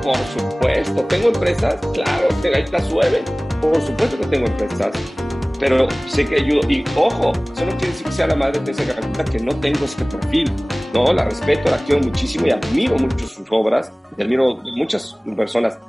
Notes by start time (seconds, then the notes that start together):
Already playing: D3 G3 A#3 G4 C5
0.03 closed hi-hat
0.14 G1, snare, clap, closed hi-hat
0.27 closed hi-hat
0.38 G2 D4 G4 A#4, closed hi-hat
0.51 closed hi-hat
0.61 G1 A#4, kick, closed hi-hat
0.75 closed hi-hat
0.86 G2 D4 G4 A#4, closed hi-hat
0.98 closed hi-hat
1.11 G1, snare, clap, closed hi-hat
1.22 closed hi-hat
1.34 G1 D4 G4 C5, closed hi-hat
1.46 G1, closed hi-hat
1.58 G1, kick, closed hi-hat
1.71 closed hi-hat
1.82 G1 D4 G4 A#4, closed hi-hat
1.94 closed hi-hat
2.05 G1 F4, snare, clap, closed hi-hat
2.18 closed hi-hat
2.29 G2 D4 D#4 G4 A#4, kick, open hi-hat
2.42 closed hi-hat
2.53 G1 D4, kick, closed hi-hat
2.66 D4, closed hi-hat
2.77 G2 D4 G4 A#4, kick, closed hi-hat
2.90 D#4, closed hi-hat
3.02 G1 C4 F4, snare, closed hi-hat
3.14 closed hi-hat
3.25 G1 C4 D4 F4 G4 A#4, closed hi-hat
3.38 G1 G4, closed hi-hat
3.49 G1 A#3 G4, kick, closed hi-hat
3.62 closed hi-hat
3.73 G1 D4 D#4 G4 A#4, closed hi-hat
3.86 G1 D4, closed hi-hat
3.99 G1, snare, closed hi-hat
4.10 C4, closed hi-hat
4.22 F1 C4 D4 F4 G4, closed hi-hat
4.35 closed hi-hat
4.45 C4 D4, kick, closed hi-hat
4.58 D4, closed hi-hat
4.69 F2 A#3 C4 F4 G4, closed hi-hat
4.82 D#4, closed hi-hat
4.93 F1 A3 F4, snare, closed hi-hat
5.06 closed hi-hat
5.17 F1 A#3 C4 F4 G4, closed hi-hat
5.30 F1 G4, closed hi-hat
5.42 F1 G4, kick, closed hi-hat
5.54 closed hi-hat
5.66 F1 C4 D#4 F4 G4, closed hi-hat
5.78 F1 D4, closed hi-hat
5.89 F1 F4, snare, closed hi-hat
6.02 C4, closed hi-hat
6.13 F1 C4 D4 D#4 F4 G4, kick, closed hi-hat
6.26 closed hi-hat
6.37 A#1 D4, kick, closed hi-hat
6.50 D4, closed hi-hat
6.62 A#2 A#3 D4 F4, kick, closed hi-hat
6.74 D#4, closed hi-hat
6.85 A#1 C4 F4, snare, closed hi-hat
6.98 closed hi-hat
7.09 A#1 A#3 D4 F4 G4, closed hi-hat
7.22 A#1 G4, closed hi-hat
7.34 A#1 F4, kick, closed hi-hat
7.46 closed hi-hat
7.57 A#1 A#3 C4 D4 D#4 F4, closed hi-hat
7.70 A#1 D4, closed hi-hat
7.82 A#1, snare, closed hi-hat
7.94 C4, closed hi-hat
8.05 C2 G3 C4 D4 D#4, closed hi-hat
8.18 closed hi-hat
8.30 C4, kick, closed hi-hat
8.42 D4, closed hi-hat
8.54 C3 G3 C4 D#4, closed hi-hat
8.66 D#4, closed hi-hat
8.77 C2 D4 F4, snare, closed hi-hat
8.90 closed hi-hat
9.01 C2 G3 C4 D#4 F4, closed hi-hat
9.14 C2 G4, closed hi-hat
9.26 C2 G4, kick, closed hi-hat
9.39 closed hi-hat
9.50 C2 G3 C4 D#4, closed hi-hat
9.62 C2 D4, closed hi-hat
9.73 C2 D#4, snare, closed hi-hat
9.86 C4, closed hi-hat
9.98 C2 G3 C4 D4 D#4, kick, closed hi-hat
10.11 D#4, closed hi-hat
10.21 G1 D4, kick, closed hi-hat
10.34 D4, closed hi-hat
10.46 G2 G3 A#3 D4, kick, closed hi-hat
10.58 D#4, closed hi-hat
10.69 G1 C4 F4, snare, closed hi-hat
10.82 closed hi-hat
10.94 G1 G3 A#3 D4 F4, closed hi-hat
11.06 G1 G4, closed hi-hat
11.17 G1 A#3 G4, kick, closed hi-hat
11.31 closed hi-hat
11.41 G1 G3 A#3 D4 D#4, closed hi-hat
11.54 G1 D4, closed hi-hat
11.66 G1, snare, closed hi-hat
11.78 C4, closed hi-hat
11.90 F1 G3 C4 D4 F4, closed hi-hat
12.03 closed hi-hat
12.13 C4 D4, kick, closed hi-hat
12.27 D4, closed hi-hat
12.37 F2 G3 A#3 C4 F4, closed hi-hat
12.50 D#4, closed hi-hat
12.61 F1 A3 F4, snare, closed hi-hat
12.74 closed hi-hat
12.85 F1 G3 A#3 C4 D4 F4, closed hi-hat
12.98 F1 G4, closed hi-hat
13.10 F1 G4, kick, closed hi-hat
13.22 closed hi-hat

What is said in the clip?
Por supuesto. ¿Tengo empresas? Claro. Ahí está Sueve. Por supuesto que tengo empresas. Pero sé que ayudo. Y ojo, eso no quiere decir que sea la madre de Teresa Calcuta que no tengo ese perfil. No, la respeto, la quiero muchísimo y admiro mucho sus obras, y admiro muchas personas.